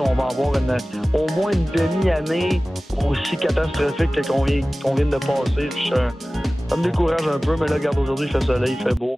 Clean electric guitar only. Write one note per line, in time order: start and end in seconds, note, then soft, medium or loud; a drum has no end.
0.05 0.19 D#4 loud
0.05 0.19 F#4 medium
0.05 0.19 G#4 loud
0.05 0.20 C#5 loud
0.30 muted clean electric guitar stroke soft
0.44 0.61 D#4 medium
0.44 0.62 F#4 medium
0.44 0.62 G#4 medium
0.44 0.62 C#5 medium
0.79 muted clean electric guitar stroke soft
1.03 1.35 D#4 medium
1.03 1.35 F#4 medium
1.03 1.35 G#4 medium
1.03 1.36 C#5 medium
1.66 1.76 D#4 medium
1.66 1.76 F#4 medium
1.66 1.76 G#4 medium
1.66 1.78 C#5 medium
1.77 2.18 D#4 medium
1.77 2.18 F#4 medium
1.77 2.18 G#4 medium
1.77 2.18 A#4 loud
2.26 muted clean electric guitar stroke soft
2.40 2.58 D#4 medium
2.40 2.58 F#4 medium
2.40 2.58 G#4 medium
2.40 2.58 A#4 medium
2.75 muted clean electric guitar stroke soft
3.00 3.32 D#4 medium
3.00 3.32 F#4 medium
3.00 3.32 G#4 medium
3.00 3.32 A#4 medium
3.63 3.81 D#4 loud
3.63 3.81 F#4 medium
3.63 3.81 G#4 medium
3.63 3.81 A#4 medium
3.98 4.12 C#4 loud
3.98 4.13 F4 medium
3.98 4.13 G#4 loud
3.98 4.13 C5 loud
4.23 muted clean electric guitar stroke soft
4.37 4.55 C#4 medium
4.37 4.55 F4 medium
4.37 4.55 G#4 medium
4.37 4.55 D#5 medium
4.72 muted clean electric guitar stroke soft
4.97 5.29 C#4 medium
4.97 5.29 F4 medium
4.97 5.29 G#4 medium
4.97 5.29 C5 loud
5.60 5.78 C#4 medium
5.60 5.78 F4 medium
5.60 5.78 G#4 medium
5.60 5.78 C5 medium
5.95 6.09 C#4 loud
5.95 6.10 G#4 medium
5.95 6.10 A#4 loud
6.20 muted clean electric guitar stroke soft
6.34 6.45 C#4 medium
6.34 6.45 G#4 medium
6.34 6.45 A#4 medium
6.58 muted clean electric guitar stroke soft
6.69 6.83 C#4 medium
6.69 6.83 G#4 medium
6.69 6.84 A#4 loud
7.32 muted clean electric guitar stroke loud
7.43 7.67 C#4 medium
7.43 7.68 G#4 medium
7.43 7.68 A#4 medium
7.92 8.06 C#4 loud
7.92 8.06 F#4 medium
7.92 8.06 G#4 loud
8.16 muted clean electric guitar stroke soft
8.30 8.41 C#4 medium
8.30 8.41 F#4 medium
8.30 8.42 A#4 loud
8.55 muted clean electric guitar stroke soft
8.66 8.80 C#4 medium
8.66 8.80 F#4 medium
8.66 8.80 G#4 medium